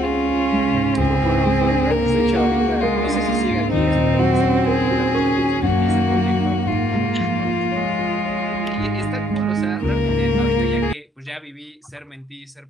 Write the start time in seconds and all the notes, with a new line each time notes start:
Already playing: C#2 G#2 G#3 F4 G#4
0.03 C#4 F4 G#4
0.28 F4
0.52 G#3
0.74 G#2
0.97 C#2 C4 G#4
1.21 G#2
1.45 G#3
1.68 D4
1.91 A#3 A#4
2.14 G#4
2.36 F#4 A#4
2.61 G#4
2.81 G#3 F4 A#4
3.04 D4
3.27 G#3 A#3
3.49 G#2
3.71 D#2 C4 D#4
3.96 A#2
4.19 F#3 F#4
4.42 C#4
4.67 G#4 A#4
4.91 F#4
5.14 C#4 A#4
5.38 F#4
5.62 F#2 F#4
5.66 A#3
5.88 D#3
6.15 F#3
6.40 D#4
6.66 G#2 A#3 F4
6.94 G#3
7.19 F3
7.45 F4
7.72 G#3 C#5
7.99 F4
8.26 C#5
8.52 F4
8.77 G#2
9.03 D#3
9.29 G#3
9.56 D#4
9.82 C#2 A#3 A#4
10.08 G#2
10.33 G#3
10.57 F4
10.82 G#4